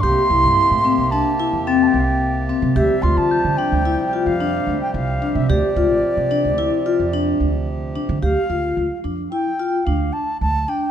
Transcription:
0.01 C2 C3 A#3 G4 C6
0.30 C2 E4
0.44 G2
0.71 A2
0.85 C4
0.98 C2
1.11 D4 A5
1.40 E4
1.53 E2
1.66 C4 G5 A6
1.83 A5
1.87 G5
1.94 C2
2.00 F5
2.04 G5
2.49 C4
2.62 C3
2.75 D2 F3 G3 G4 E5
3.02 D2 F4 C6
3.17 D3 A5
3.31 G6
3.44 D3
3.57 D4 G5
3.72 D2
3.85 E4
4.13 F4
4.26 F2 F5
4.41 D4
4.67 D2
4.81 G5
4.94 C2 F5
5.22 D4
5.35 C3 E5
5.49 D2 G4 D5
5.76 D2 F4
5.90 A1
6.17 C3
6.31 D4
6.45 D2
6.58 E4
6.86 F4
7.00 F2
7.13 D4
7.40 D2
7.96 D4
8.09 D3
8.22 D2 G4 F5
8.50 D2 F4
8.77 D2
9.04 F2 D4
9.31 E4 G5
9.60 F4
9.85 D2 D4 F5
10.13 A5
10.41 D2 A5
10.68 D4 G5

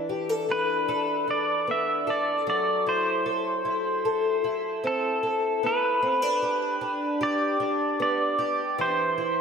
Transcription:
Already playing: E3 D4
0.09 G4
0.29 A4
0.49 D4 B4
0.88 A4
1.28 D4 D5
1.67 B3 E5
2.07 A4 D5
2.47 F#3 D5
2.87 E4 C5
3.26 A4
3.65 E4
4.05 A4
4.44 E4
4.84 C4 A4
5.23 A4
5.63 B3 B4
6.02 C4
6.22 D4
6.42 G4
6.81 D4
7.21 G4 D5
7.60 D4
8.00 B3 D5
8.39 G4
8.78 E3 C5
9.18 E4

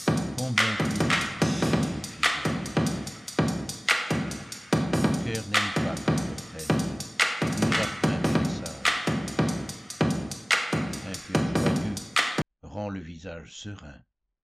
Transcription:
0.08 kick
0.17 closed hi-hat
0.38 closed hi-hat
0.59 clap, closed hi-hat
0.80 kick, closed hi-hat
0.85 closed hi-hat
0.91 closed hi-hat
0.96 closed hi-hat
1.00 kick, closed hi-hat
1.11 clap
1.21 closed hi-hat
1.42 kick, closed hi-hat, crash
1.62 kick, open hi-hat
1.73 kick
1.83 closed hi-hat
2.04 closed hi-hat
2.24 clap, closed hi-hat
2.45 kick, closed hi-hat
2.66 closed hi-hat
2.77 kick
2.87 closed hi-hat
3.07 closed hi-hat
3.28 closed hi-hat
3.39 kick
3.48 closed hi-hat
3.69 closed hi-hat
3.90 clap, closed hi-hat
4.10 kick, closed hi-hat
4.31 closed hi-hat
4.52 closed hi-hat
4.73 kick, closed hi-hat
4.93 kick, open hi-hat
5.04 kick
5.14 closed hi-hat
5.35 closed hi-hat
5.56 clap, closed hi-hat
5.76 kick, closed hi-hat
5.97 closed hi-hat
6.08 kick
6.18 closed hi-hat
6.38 closed hi-hat
6.59 open hi-hat
6.70 kick
6.79 closed hi-hat
7.00 closed hi-hat
7.21 clap, closed hi-hat
7.42 kick, closed hi-hat
7.47 closed hi-hat
7.53 closed hi-hat
7.57 closed hi-hat
7.62 kick, closed hi-hat
7.73 clap
7.83 closed hi-hat
8.04 kick, closed hi-hat
8.24 kick, open hi-hat
8.35 kick
8.45 closed hi-hat
8.66 closed hi-hat
8.86 clap, closed hi-hat
9.07 kick, closed hi-hat
9.28 closed hi-hat
9.39 kick
9.49 closed hi-hat
9.69 closed hi-hat
9.90 closed hi-hat
10.01 kick
10.10 closed hi-hat
10.31 closed hi-hat
10.52 clap, closed hi-hat
10.73 kick, closed hi-hat
10.93 closed hi-hat
11.14 closed hi-hat
11.35 kick, closed hi-hat
11.55 kick, open hi-hat
11.66 kick
11.76 closed hi-hat
11.97 closed hi-hat
12.17 clap, closed hi-hat
12.38 kick, closed hi-hat

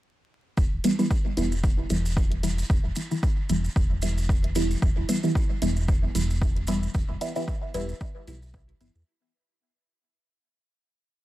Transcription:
0.57 E1, kick, maracas
0.72 E1
0.84 E3 G3 B3 E4, closed hi-hat, maracas
0.99 E3 G3 B3 E4, maracas
1.11 kick, maracas
1.37 E1 E3 G3 B3 E4, closed hi-hat, maracas
1.52 maracas
1.63 kick, maracas
1.90 E1 E3 G3 B3 E4, closed hi-hat, maracas
2.05 maracas
2.17 kick, maracas
2.32 closed hi-hat
2.43 E3 G3 B3 E4, closed hi-hat, maracas
2.58 maracas
2.70 E1, kick
2.85 E1
2.95 E3 G3 B3 E4, closed hi-hat, maracas
3.11 E3 G3 B3 E4, maracas
3.23 kick, maracas
3.49 E1 E3 G3 B3 E4, closed hi-hat, maracas
3.64 maracas
3.76 E1, kick, maracas
4.02 E3 G3 B3 E4, closed hi-hat, maracas
4.18 maracas
4.29 kick, maracas
4.44 closed hi-hat
4.55 E3 G3 B3 E4, closed hi-hat, maracas
4.71 maracas
4.82 E1, kick, maracas
4.97 E1
5.09 E3 G3 B3 E4, closed hi-hat, maracas
5.23 E3 G3 B3 E4, maracas
5.35 kick, maracas
5.62 E1 E3 G3 B3 E4, closed hi-hat, maracas
5.76 maracas
5.88 kick, maracas
6.15 E1 E3 G3 B3 E4, closed hi-hat, maracas
6.30 maracas
6.42 kick, maracas
6.56 closed hi-hat
6.67 E3 G3 B3 E4, closed hi-hat, maracas
6.83 maracas
6.94 E1, kick, maracas
7.10 E1
7.21 E3 G3 B3 E4, closed hi-hat, maracas
7.36 E3 G3 B3 E4, maracas
7.48 kick, maracas
7.74 E1 E3 G3 B3 E4, closed hi-hat, maracas
7.89 maracas
8.01 kick, maracas
8.27 B1 E3 G3 B3 E4, closed hi-hat, maracas
8.42 maracas
8.54 kick, maracas
8.69 closed hi-hat
8.81 G1 E3 G3 B3 E4, closed hi-hat, maracas
8.95 E2, maracas

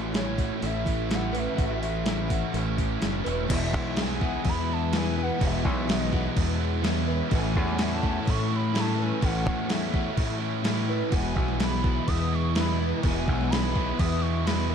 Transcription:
Already playing: A1 A2 E3 A3 C#4 E4 F#4
0.13 E3 A3 C#4 E4 G#4 C#5, snare, open hi-hat
0.37 A3 C#4 E4 F#4, kick, open hi-hat
0.61 A1 A2 E3 A3 C#4 E4, open hi-hat
0.65 E5
0.85 A3 C#4 E4, kick, open hi-hat
1.07 E3 A3 C#4 E4, open hi-hat
1.11 F#5, snare
1.32 A2 E3 A3 C#4 E4 B4, open hi-hat
1.36 A3 E5
1.56 A1 A2 E3 A3 C#4 E4 F#4, kick, open hi-hat
1.81 A3 C#4 E4, open hi-hat
2.03 E3 A3 G#4, snare, open hi-hat
2.07 C#4 E4
2.28 C#4 E4 F#4, kick, open hi-hat
2.32 A3
2.53 A1 A2 E3 A3 C#4 E4, open hi-hat
2.77 A3 C#4 E4, kick, open hi-hat
3.00 F#1 E3 A3 C#4 E4, snare, open hi-hat
3.24 E1 A2 E3 A3 C#4 E4 B4, open hi-hat
3.28 A3
3.48 E1 E2 B2 E3 G#3 B3 E4 F#4 B4 E5, kick, crash
3.53 E5
3.72 B1 E3 G#3 B3 E4, kick
3.95 E3 G#3 B3 E4 G#4, snare, crash
4.02 G#5
4.20 E2 B2 E3 G#3 B3 E4 F#4, kick
4.44 E2 E4, kick, crash
4.49 B5
4.69 G#3 B3 E4 A5
4.92 E2 B2 E3 G#3 B3 E4, snare, crash
4.98 G#5
5.16 E3 G#3 B3 E4 B4
5.23 F#5
5.38 E1 E2 B2 E3 G#3 B3 E4 F#4 C#5, kick, crash
5.46 E5
5.63 B1 E3 G#3 B3 E4, kick
5.87 E3 G#3 B3 E4 G#4, snare, crash
5.92 D#5
6.10 E2 B2 E3 G#3 B3 E4 F#4, kick
6.36 E2 E4, kick, crash
6.59 G#3 B3 E4
6.82 E2 B2 E3 G#3 B3 E4, snare, crash
7.06 E3 G#3 B3 E4 B4
7.31 A1 A2 E3 A3 C#4 E4 F#4 A4 G#5, kick, crash
7.55 E2 A3 C#4 E4, kick
7.68 snare
7.78 E3 A3 C#4 E4 G#4, snare, crash
7.83 A5
8.00 E3 A3 C#4 E4 F#4, kick
8.04 A2
8.25 A2 E4, kick, crash
8.29 C#6
8.50 A3 C#4 E4
8.56 B5
8.73 A2 E3 A3 C#4 E4, snare, crash
8.80 A5
8.96 A3 C#4 E4 B4
9.00 G#5, snare
9.20 A1 A2 E3 A3 C#4 E4 F#4, kick, crash
9.25 F#5
9.45 E2 A3 C#4 E4, kick
9.69 E3 A3 C#4 E4 G#4 E5, snare, crash
9.92 A2 E3 A3 C#4 E4 F#4, kick
10.17 A2 E4, kick, crash
10.39 A3 C#4 E4
10.63 A2 E3 A3 C#4 E4, snare, crash
10.88 A3 C#4 E4 B4
11.11 E1 E2 B2 E3 G#3 B3 E4 F#4 B4 D#5 G#5, kick, crash
11.34 B1 E3 G#3 B3 E4, kick
11.48 snare
11.59 E3 G#3 B3 E4 G#4 B5, snare, crash
11.83 E2 B2 E3 G#3 B3 E4 F#4, kick
12.08 E2 E4 D#6, kick, crash
12.31 G#3 B3 E4 C#6
12.54 E2 B2 E3 G#3 B3 E4, snare, crash
12.59 B5
12.79 E3 G#3 B3 E4 B4
13.03 E1 E2 B2 E3 G#3 B3 E4 F#4 G#5, kick, crash
13.27 B1 E3 G#3 B3 E4, kick
13.41 snare
13.50 E3 G#3 B3 E4 G#4 B5, snare, crash
13.75 E2 B2 E3 G#3 B3 E4 F#4, kick
13.98 E2 E4 D#6, kick, crash
14.21 G#3 B3 E4 C#6
14.45 E2 B2 E3 G#3 B3 E4 B5, snare, crash
14.68 E3 G#3 B3 E4 B4

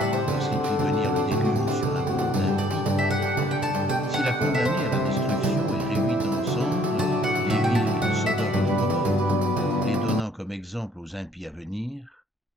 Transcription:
Already playing: A2 E3 G4
0.00 G3 C4 E4 G4 C5 D5 E5 A5, pandeiro
0.12 C5 E5 A5, pandeiro
0.27 D3 A3 C4 D4 F#4 A4 C5 D5 F#5, pandeiro
0.40 D3 A3 C4 F#4 C5 D5 F#5, pandeiro
0.52 pandeiro
0.64 C5 D5 F#5, pandeiro
0.78 A2 D3 A3 C4 D4 F#4 C5 D5 F#5, pandeiro
0.92 C5 D5 F#5, pandeiro
1.04 A3 C4 F#4, pandeiro
1.15 C5 D5 F#5, pandeiro
1.30 A2 D3 D4 F#4 C5 D5 F#5, pandeiro
1.44 A3 C4 F#4 C5 D5 F#5, pandeiro
1.55 G4, muted cavaquinho stroke, pandeiro
1.67 D3 C5 D5 F#5, pandeiro
1.82 A2 B2 A3 C4 F#4 A4, pandeiro
1.96 C5 D5 F#5, pandeiro
2.07 A2 A3 C4 D4 F#4 C5 D5 F#5, pandeiro
2.19 C5 D5 F#5, pandeiro
2.34 G2 G3 D4 G4 A4 D5 G5, pandeiro
2.47 G2 D4 G4 A4 D5 G5, pandeiro
2.58 D5, pandeiro
2.71 A4 D5 G5, pandeiro
2.85 G2 D3 D4 G4 A4 D5 G5, pandeiro
2.98 A4 D5 E5 G5, pandeiro
3.10 D4 G4 A4 F#5, pandeiro
3.22 A4 D5 G5, pandeiro
3.37 D3 G3 D4 A4 D5 G5, pandeiro
3.51 D4 G4 A4 D5 G5, pandeiro
3.62 A5, muted cavaquinho stroke, pandeiro
3.74 G2 A4 D5 G5, pandeiro
3.88 B2 D3 D4 G4 A4 G5, pandeiro
4.03 A4 D5 G5, pandeiro
4.14 D4 G4 A4 D5 F#5 G5, pandeiro
4.26 A4 D5 G5, pandeiro
4.40 C3 G3 D4 E4 G4 A4 C5 E5, pandeiro
4.54 C3 G4 C5 E5, pandeiro
4.65 G3 D4 E4 C5, pandeiro
4.77 G4 C5 E5, pandeiro
4.92 C3 G3 D4 G4 C5 E5, pandeiro
5.06 G3 D4 E4 G4 C5 E5, pandeiro
5.17 pandeiro
5.29 G3 D4 E4 G4 C5 E5, pandeiro
5.43 C3 G3 D4 E4 G4 C5 E5, pandeiro
5.57 G4 C5 E5, pandeiro
5.68 E4, muted cavaquinho stroke, pandeiro
5.80 C3 G4 C5 E5, pandeiro
5.95 C3 G3 D4 E4, pandeiro
6.09 G4 C5 E5, pandeiro
6.19 D4 G4 C5 E5, pandeiro
6.32 F#3 A3 E4 G4 C5 E5, pandeiro
6.46 D3 F#4 A4 D5 E5, pandeiro
6.60 D3 F#3 A3 E4 A4 D5 E5, pandeiro
6.72 pandeiro
6.83 A4 D5 E5, pandeiro
6.98 A2 D3 F#3 A3 E4 F#4 A4 D5 E5 A5, pandeiro
7.11 A4 D5 E5, pandeiro
7.23 F#3 A3 E4 F#5, pandeiro
7.34 A4 D5 E5, pandeiro
7.49 A2 D3 F#4 A4 D5 E5, pandeiro
7.63 F#3 A3 E4 A4 D5 E5 G5, pandeiro
7.74 A5, muted cavaquinho stroke, pandeiro
7.86 D3 A4 D5 E5, pandeiro
8.02 G#2 F#3 A3 E4 F#5, pandeiro
8.15 A4 D5 E5, pandeiro
8.26 F#3 A3 E4 F#4 A4 D5 E5, pandeiro
8.38 A4 D5 E5, pandeiro
8.53 G2 F#3 B3 D4 F#4 G4 B4 D5, pandeiro
8.67 G2 B3 D4 G4 B4 D5, pandeiro
8.78 pandeiro
8.90 G4 B4 D5, pandeiro
9.05 G2 D3 F#3 B3 D4 F#4 G4 B4 D5, pandeiro
9.18 G4 B4 D5, pandeiro
9.29 F#3 B3 D4, pandeiro
9.41 G4 B4 D5, pandeiro
9.56 G2 D3 F4 F#4 G4 B4 D5, pandeiro
9.70 F#3 B3 D4 G4 B4 D5, pandeiro
9.81 B2, muted cavaquinho stroke, pandeiro
9.94 G4 B4 D5, pandeiro
10.07 A2 D3 F#3 B3 D4, pandeiro

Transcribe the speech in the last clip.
lorsqu'il fit venir le déluge sur un monde d'impies, s'il a condamné à la destruction et réduit en cendres les villes de Sodome et de Gomorre, les donnant comme exemple aux impies à venir,